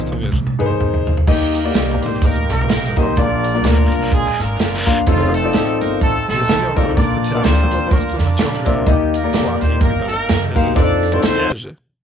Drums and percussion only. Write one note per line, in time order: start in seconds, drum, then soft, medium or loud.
0.13 high tom medium
0.23 mid tom medium
0.32 kick medium
0.32 mid tom medium
0.47 mid tom medium
0.60 mid tom medium
0.70 mid tom medium
0.81 mid tom medium
0.94 floor tom medium
1.07 floor tom medium
1.17 floor tom medium
1.28 kick loud
1.28 crash medium
1.55 closed hi-hat medium
1.74 snare loud
1.74 closed hi-hat loud
2.02 closed hi-hat medium
2.22 kick loud
2.22 closed hi-hat medium
2.49 snare soft
2.49 closed hi-hat medium
2.69 snare loud
2.69 closed hi-hat medium
2.83 snare soft
2.96 kick loud
2.96 closed hi-hat medium
3.17 kick loud
3.17 closed hi-hat medium
3.44 closed hi-hat medium
3.64 snare loud
3.64 closed hi-hat loud
3.92 closed hi-hat medium
4.12 kick loud
4.12 closed hi-hat medium
4.40 snare soft
4.40 closed hi-hat medium
4.60 snare loud
4.60 closed hi-hat medium
4.74 snare soft
4.87 kick loud
4.87 closed hi-hat medium
5.07 kick loud
5.07 closed hi-hat medium
5.34 closed hi-hat medium
5.53 snare loud
5.53 closed hi-hat loud
5.81 closed hi-hat medium
6.01 kick loud
6.01 closed hi-hat medium
6.29 snare soft
6.29 closed hi-hat medium
6.49 snare loud
6.49 closed hi-hat loud
6.76 kick loud
6.76 closed hi-hat medium
6.97 kick loud
6.97 closed hi-hat medium
7.24 closed hi-hat medium
7.44 snare loud
7.44 closed hi-hat loud
7.71 closed hi-hat medium
7.91 kick loud
7.91 closed hi-hat medium
8.19 snare soft
8.19 closed hi-hat medium
8.39 snare loud
8.39 closed hi-hat loud
8.53 snare soft
8.66 kick medium
8.66 closed hi-hat medium
8.86 kick loud
8.86 closed hi-hat medium
9.14 closed hi-hat medium
9.33 snare loud
9.33 closed hi-hat medium
9.61 closed hi-hat medium
9.81 kick loud
9.81 closed hi-hat medium
10.09 closed hi-hat medium
10.29 snare loud
10.29 closed hi-hat medium
10.56 kick loud
10.56 closed hi-hat medium
10.76 kick loud
10.76 closed hi-hat medium
11.03 closed hi-hat medium
11.23 snare loud
11.23 closed hi-hat loud